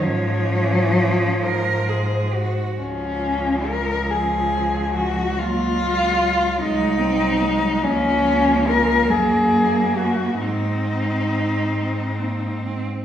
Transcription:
<<
  \new Staff \with { instrumentName = "Cello" } { \time 6/8 \key des \major \tempo 4. = 46 des''4. c''4~ c''16 r16 | des'4 bes'8 aes'4 ges'8 | f'4. ees'4. | des'4 bes'8 aes'4 ges'8 |
ees'2~ ees'8 r8 | }
  \new Staff \with { instrumentName = "Cello" } { \time 6/8 \key des \major des'4. bes'8 aes'8 ges'8 | r4. f4. | bes8 aes8 ges8 aes8 c'8 aes8 | bes2. |
aes4. aes8 bes8 c'8 | }
  \new Staff \with { instrumentName = "Cello" } { \clef bass \time 6/8 \key des \major f2~ f8 r8 | f4. f4. | ges4. ges4. | f4. bes4. |
c'2~ c'8. r16 | }
  \new Staff \with { instrumentName = "Cello" } { \clef bass \time 6/8 \key des \major aes,4. aes,4~ aes,16 r16 | des,2.~ | des,4. c,4. | des,4. ges,4. |
aes,2~ aes,8. r16 | }
>>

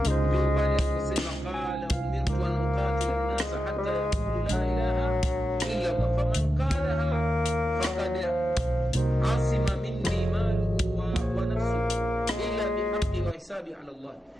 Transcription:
<<
  \new Staff \with { instrumentName = "Tine electric piano" } { \time 6/8 \key des \major \tempo 4. = 54 << { r2 aes''8 f''8 | r2. | r2. | r2. |
r2. | r2. | } \\ { <aes des' ees' f' c''>2. | <des aes ees' f' c''>2. | <bes, aes d' a' bes' ges''>2. | <ees bes ees' f' des''>2. |
<c bes ees' ges' c''>4. <f f' gis' a' cis'' ees''>4. | <bes f' aes' c'' des''>2. | } >> }
  \new Staff \with { instrumentName = "Bassoon" } { \clef bass \time 6/8 \key des \major aes2 r4 | bes4. aes8 aes4 | ges4. f4 r8 | des'8 bes4 ges8 f4 |
ees4. r4. | r8 bes4 aes4. | }
  \new Staff \with { instrumentName = "Fingered electric bass" } { \clef bass \time 6/8 \key des \major des,2 bes,,8 c,8 | des,2~ des,8 a,,8 | bes,,2 bes,,8 d,8 | ees,2~ ees,8 ces,8 |
c,4. f,,8 gis,,8 a,,8 | bes,,2~ bes,,8 g,,8 | }
  \new DrumStaff \with { instrumentName = "Drums" } \drummode { \time 6/8 hh4 <hh bd>8 <hh sn>4 <hh bd>8 | <hh bd>4 hh8 <hh ss>4 <hh bd>8 | hh4 <hh bd>8 <hh ss>4 hh8 | <hh bd>4 hh8 <hh ss>4 <hh bd>8 |
hh4 <hh bd>8 <hh ss>4 <hh bd>8 | <hh bd>4 hh8 <hh ss>4 <hh bd>8 | }
>>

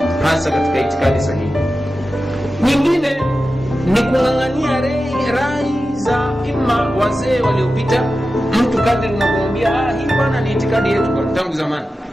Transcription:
\new Staff \with { instrumentName = "Grand piano" } { \time 3/4 \key c \major \tempo 4 = 130 << { d''4 g''8 f''8 e''4 | d''2~ d''8 r8 | <c'' c'''>4. <f'' f'''>8 <e'' e'''>4 | <d'' d'''>4 <c'' c'''>2 |
<a' a''>4. <d'' d'''>8 <c'' c'''>4 | <b' b''>4 <a' a''>2 | \key a \minor <e'' e'''>4 <a'' a'''>4 <gis'' gis'''>4 | <a'' a'''>4. <f'' f'''>8 <e'' e'''>4 | } \\ { f,4 <d' a'>4 <fis,, d d' c''>4 | g,,4 <d' b'>4 <d d' b'>4 | <c,, c,>4 <e c' g'>4 <e c' g'>4 | <e,, e,>4 <g c' g'>4 <g c' g'>4 |
<a,,, a,,>4 <g c' e'>4 <g c' e'>4 | <c,, c,>4 <a c' e'>4 <a c' e'>4 | <b,,, b,,>4 <gis d' e'>4 <gis d' e'>4 | <c,, c,>4 <a c' e'>4 <a c' e'>4 | } >> }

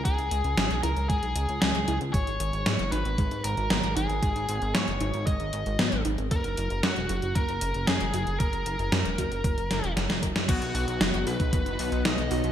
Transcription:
<<
  \new Staff \with { instrumentName = "Lead electric guitar" } { \time 4/4 \key b \major \tempo 4 = 115 gis'4. ais'8 gis'4 gis'8. r16 | cis''4. b'4 ais'4 gis'8~ | gis'4 cis''4 dis''4. r8 | ais'4 fis'4 ais'4 gis'4 |
ais'2. r4 | fis'8 fis'4 b'4. dis''4 | }
  \new Staff \with { instrumentName = "Analog synth pad" } { \time 4/4 \key b \major r1 | r1 | r1 | r1 |
r1 | <b dis' fis'>1 | }
  \new Staff \with { instrumentName = "Synth arpeggio sound" } { \time 4/4 \key b \major gis8 r8 cis'8 e'8 gis8 r8 cis'8 e'8 | gis8 r8 b8 dis'8 gis8 r8 b8 dis'8 | gis8 r8 b8 dis'8 gis8 r8 b8 dis'8 | ais8 r8 cis'8 fis'8 ais8 r8 cis'8 fis'8 |
ais8 r8 cis'8 fis'8 ais8 r8 fis''8 ais'8 | b8 r8 dis'8 fis'8 b8 r8 dis'8 fis'8 | }
  \new Staff \with { instrumentName = "Analog synth bass" } { \clef bass \time 4/4 \key b \major cis,16 cis,16 cis,16 cis,16 gis,,16 b,,16 cis,16 cis,16 gis,,16 b,,16 cis,16 cis,16 cis,16 cis,16 cis,16 cis,16 | gis,,16 gis,,16 gis,,16 gis,,16 gis,16 fis,,16 gis,,16 gis,,16 gis,,16 gis,,16 gis,,16 gis,,16 gis,,16 gis,,16 gis,,16 gis,,16 | gis,,16 gis,,16 gis,,16 gis,,16 gis,16 fis,,16 gis,,16 gis,,16 gis,,16 gis,,16 gis,,16 gis,,16 gis,,16 gis,,16 gis,,16 gis,,16 | fis,,16 fis,,16 fis,,16 fis,,16 fis,16 e,,16 fis,,16 fis,,16 fis,,16 fis,,16 fis,,16 fis,,16 fis,,16 fis,,16 fis,,16 fis,,16 |
fis,,16 fis,,16 fis,,16 fis,,16 fis,16 e,,16 fis,,16 fis,,16 fis,,16 fis,,16 fis,,16 e,,16 fis,,16 fis,,16 fis,,16 fis,,16 | b,,16 b,,16 b,,16 b,,16 fis,,16 fis,,16 b,,16 b,,16 fis,,16 fis,,16 b,,16 b,,16 b,,16 b,,16 b,,16 b,,16 | }
  \new DrumStaff \with { instrumentName = "Drums" } \drummode { \time 4/4 <hh bd>16 hh16 hh16 hh16 <hh sn>16 hh16 hh16 hh16 <hh bd>16 hh16 hh16 hh16 <hh sn>16 hh16 hh16 hh16 | <hh bd>16 hh16 hh16 hh16 <hh sn>16 hh16 hh16 hh16 <hh bd>16 hh16 hh16 hh16 <hh sn>16 hh16 hh16 hh16 | <hh bd>16 hh16 hh16 hh16 <hh sn>16 hh16 hh16 hh16 <hh bd>16 hh16 hh16 hh16 <hh sn>16 hh16 hh16 hh16 | <hh bd>16 hh16 hh16 hh16 <hh sn>16 hh16 hh16 hh16 <hh bd>16 hh16 hh16 hh16 <hh sn>16 hh16 hh16 hh16 |
<hh bd>16 hh16 hh16 hh16 <hh sn>16 hh16 <hh bd>16 hh16 <hh bd>16 hh16 <hh sn>16 hh16 <hh sn>16 <hh sn>16 <hh bd>16 <hh sn>16 | <cymc hh bd>16 hh16 hho16 hh16 <hh sn>16 hh16 hho16 <hh bd>16 <hh bd>16 hh16 hho16 hh16 <hh sn>16 hh16 hho16 hh16 | }
>>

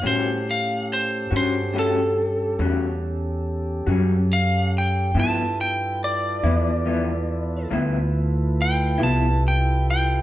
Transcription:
<<
  \new Staff \with { instrumentName = "Lead electric guitar" } { \time 12/8 \key a \dorian \tempo 4. = 47 c''8 f''8 c''8 c''8 a'4 r2 f''8 g''8 | a''8 g''8 d''2 r4 g''8 a''8 g''8 g''8 | }
  \new Staff \with { instrumentName = "Tonewheel organ" } { \time 12/8 \key a \dorian <cis' g' a'>1. | <e' f' a' b'>1. | }
  \new Staff \with { instrumentName = "Clean electric guitar" } { \time 12/8 \key a \dorian <a, g cis' fis'>8 r4 <g cis' fis'>8 <a, g cis' fis'>8 r8 <a, g cis' fis'>8 r4 <g cis' fis'>8 r4 | <g, f b e'>8 r4 <f b e'>8 <g, f b e'>8 r8 <g, f b e'>8 r4 <f b e'>8 r4 | }
  \new Staff \with { instrumentName = "Upright bass" } { \clef bass \time 12/8 \key a \dorian a,4. g,4. e,4. fis,4. | g,4. e,4. d,4. c,4. | }
>>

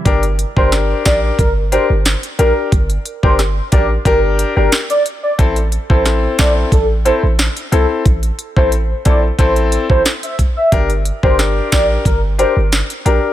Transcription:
<<
  \new Staff \with { instrumentName = "Soft synth lead" } { \time 4/4 \key g \dorian \tempo 4 = 90 r8. c''16 r8 d''16 r16 bes'16 r16 c''16 r8. bes'16 r16 | r8. c''16 r8 d''16 r16 bes'16 r8 bes'16 r16 d''16 r16 d''16 | r8. c''16 r8 d''16 r16 a'16 r16 c''16 r8. a'16 r16 | r8. c''16 r8 d''16 r16 c''16 r8 c''16 r16 e''16 r16 e''16 |
r8. c''16 r8 d''16 r16 bes'16 r16 c''16 r8. bes'16 r16 | }
  \new Staff \with { instrumentName = "Grand piano" } { \time 4/4 \key g \dorian <d' g' bes'>16 r8 <d' g' bes'>8. <d' g' bes'>8 r8 <d' g' bes'>16 r8. <d' g' bes'>8 | r8. <d' g' bes'>16 r8 <d' g' bes'>16 r16 <d' g' bes'>8. <d' g' bes'>16 r4 | <c' e' a'>16 r8 <c' e' a'>8. <c' e' a'>8 r8 <c' e' a'>16 r8. <c' e' a'>8 | r8. <c' e' a'>16 r8 <c' e' a'>16 r16 <c' e' a'>8. <c' e' a'>16 r4 |
<d' g' bes'>16 r8 <d' g' bes'>8. <d' g' bes'>8 r8 <d' g' bes'>16 r8. <d' g' bes'>8 | }
  \new Staff \with { instrumentName = "808-style bass" } { \clef bass \time 4/4 \key g \dorian g,,8. g,,8. a,,8 g,,8. g,,8 r16 bes,,16 r16 | g,,8 r16 g,,8. a,,8 g,,8. g,,16 r4 | a,,8. a,,8. bes,,8 a,,8. a,,8 r16 c,16 r16 | a,,8 r16 a,,8. bes,,8 a,,8. a,,16 r4 |
g,,8. g,,8. a,,8 g,,8. g,,8 r16 bes,,16 r16 | }
  \new DrumStaff \with { instrumentName = "Drums" } \drummode { \time 4/4 <hh bd>16 hh16 hh16 bd16 <hh ss sn>8 <hh bd sn>8 <hh bd>8 hh8 <hh sn>16 hh16 hh8 | <hh bd>16 hh16 hh16 bd16 <hh ss sn>8 <hh bd>8 <hh bd>8 hh8 <hh sn>16 hh16 hh8 | <hh bd>16 hh16 hh16 bd16 <hh ss sn>8 <hh bd sn>8 <hh bd>8 hh8 <hh sn>16 hh16 hh8 | <hh bd>16 hh16 hh16 bd16 hh8 <hh bd>8 <hh bd>16 hh16 hh16 bd16 <hh sn>16 hh16 <hh bd>8 |
<hh bd>16 hh16 hh16 bd16 <hh ss sn>8 <hh bd sn>8 <hh bd>8 hh8 <hh sn>16 hh16 hh8 | }
>>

